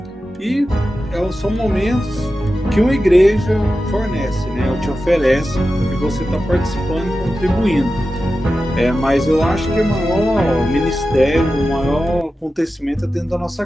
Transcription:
Already playing: A#3 C#4 F#4 C#5
0.00 A#3 F#4 A#4
0.23 F#2 F#3 A#3 A#4
0.47 F#2 A#3 C#4 A#4
0.70 G#1 G#2 D#3 G#3 B3 D#4 G#4 B4 D#5 B5, taiko
0.95 G#1 G#2 B3 G#4, taiko low-mid
1.19 D#4 D#5 D#6
1.44 G#1 G#2 B3 G#4, taiko low-mid
1.56 E4 E5 E6
1.67 G#1 G#2 D#3 G#3 B3 D#4 D#5 D#6, taiko
1.92 G#1 G#2 B3 G#4, taiko low-mid
2.16 G#1 G#2 G#3 B3 C#4 D#4 C#5 C#6, taiko low-mid
2.41 G#1 G#2 B3 G#4
2.53 B3 B4 B5
2.64 G#1 G#2 D#3 G#3 B3 B4 B5, taiko
2.89 G#1 G#2 B3 G#4, taiko low-mid
3.13 A#3 A#4 A#5
3.38 G#1 G#2 B3 G#4, taiko low-mid
3.50 G#3 G#4 G#5
3.62 G#1 G#2 D#3 G#3 B3 B4 B5, taiko
3.87 G#1 G#2 B3 G#4, taiko low-mid
4.10 G#1 G#2 G#3 B3 D#4, taiko low-mid
4.34 G#1 G#2 B3 G#4
4.58 F#1 F#2 C#3 F#3 A#3 C#4 F#4 A#4 C#5 A#5, taiko
4.83 F#1 F#2 C#4 F#4 A#4, taiko low-mid
5.06 C#4 C#5 C#6
5.32 F#1 F#2 A#3 C#4 A#4, taiko low-mid
5.42 D#4 D#5 D#6
5.55 F#1 F#2 C#3 F#3 C#4 C#5 C#6, taiko
5.79 F#1 F#2 A#3 C#4 A#4, taiko low-mid
6.03 F#1 F#2 A#3 B3 F#4 B4 B5, taiko low-mid
6.27 F#1 F#2 C#4 F#4 A#4
6.40 A#3 A#4 A#5
6.51 F#1 F#2 C#3 F#3 A#3 C#4 A#4 A#5, taiko
6.76 F#1 F#2 C#4 F#4 A#4, taiko low-mid
6.99 A#3 A#4 A#5
7.24 F#1 F#2 A#3 C#4 A#4, taiko low-mid
7.37 G#3 G#4 G#5
7.48 F#1 F#2 C#3 F#3 A#3 C#4 A#4 A#5, taiko
7.72 F#1 F#2 A#3 C#4 A#4, taiko low-mid
7.97 F#1 F#2 A#3 F#4, taiko low-mid
8.21 F#1 F#2 C#4 F#4 A#4
8.45 E1 E2 E3 G#3 B3 E4 G#4 B4 B5, taiko
8.69 E1 E2 G#3 E4 G#4, taiko low-mid
8.94 C#4 C#5 C#6
9.18 E1 E2 G#3 G#4, taiko low-mid
9.30 D#4 D#5 D#6
9.41 E1 E2 E3 G#3 B3 E4 E5 E6, taiko
9.66 E1 E2 G#3 G#4, taiko low-mid
9.90 E1 E2 E3 G#3 E4, taiko low-mid
10.14 E1 E2 G#3 E4 G#4
10.36 E1 E2 E3 G#3 B3 G#4 G#5 G#6, taiko
10.62 E1 E2 G#3 E4 G#4, taiko low-mid
11.11 E1 E2 G#3 G#4, taiko low-mid
11.34 E1 E2 E3 G#3 B3 G#4 G#5 G#6, taiko
11.59 E1 E2 G#3 G#4, taiko low-mid
11.82 E1 E2 E3 G#3 E4, taiko low-mid
12.06 E1 E2 G#3 E4 G#4

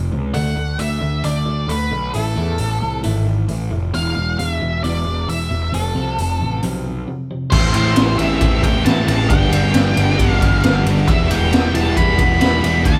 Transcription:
0.12 C#2 F2 C3
0.34 D2 D3 A3 D4 F#5, open hi-hat
0.56 D2 D3 A3
0.79 D2 D3 A3 E5, open hi-hat
1.01 D2 D3 A3
1.24 D2 D3 A3 D4 D5, open hi-hat
1.46 D2 D3 A3
1.68 D2 D3 A3 B4, open hi-hat
1.91 B1 D3 A3
2.14 A1 A2 E3 A3 A4, open hi-hat
2.36 E2 A2 E3 A3
2.58 A1 A2 E3, open hi-hat
2.82 C2 A2 E3
3.03 G#1 A2 E3 A3, open hi-hat
3.26 A2 E3
3.48 A1 A2 E3, open hi-hat
3.70 F1 A2 E3
3.94 E1 E2 B2 E3 F5, open hi-hat
4.16 E1 E2 B2
4.39 E1 E2 B2 F5, open hi-hat
4.50 E5
4.61 E1 E2 B2
4.84 E1 E2 B2 E3 D5, open hi-hat
5.06 E1 E2 B2
5.28 E1 E2 B2 E5, open hi-hat
5.50 E1 E2 B2
5.72 F1 F2 C3 F3 A4, open hi-hat
5.95 C2 F2 C3 F3
6.17 F1 F2 C3, open hi-hat
6.40 A1 F2 C3
6.63 B1 F2 C3 F3, open hi-hat
6.86 F2 C3
7.08 F2 C3
7.31 F2 C3
7.50 A1 A2 E3 A3 C4 A4 C5, kick, crash
7.55 E4
7.74 A1 A3 C4 E4 C5, ride
7.96 A1 A2 E3 A3 C4 E4, snare, ride
8.18 A1 A2 E3 A3 C4 E4 A4 E5, ride
8.41 A1 E3 A3 C4 E4, kick, ride
8.63 A2 E3 A3 C4 E4 G5, kick, ride
8.85 A1 A2 E3 A3 C4 E4 A4 A5, snare, ride
9.07 A1 A3 C4 E4 A5, ride
9.29 G1 G2 D3 G3 B3 D4 G4 G5, kick, ride
9.51 G1 B3 D4, ride
9.55 G3
9.74 G1 G2 D3 G3 B3, snare, ride
9.78 D4
9.97 G1 G2 D3 G3 B3 D4 G4, ride
10.09 snare
10.19 G1 D3 G3 B3 D4, kick, ride
10.31 F5
10.41 G1 G2 D3 G3 B3 D4, kick, ride
10.63 G1 G2 D3 G3 B3 D4 G4, snare, ride
10.85 G1 B3 D4, ride
10.89 G3
11.08 E1 E3 G3 B3 E4 E5, kick, ride
11.29 E1 B3 E4 G5, ride
11.33 G3
11.52 E1 E3 G3 B3 E4, snare, ride
11.74 E1 E3 G3 B3 E4 A5, ride
11.96 E1 E3 G3 B3 E4 B5, kick, ride
12.18 E3 G3 B3 E4, kick, ride
12.40 E1 E3 G3 B3 E4 B5, snare, ride
12.64 E1 G3 B3 E4, ride
12.84 D2 D3 A3 D4 F4 A5, kick, ride

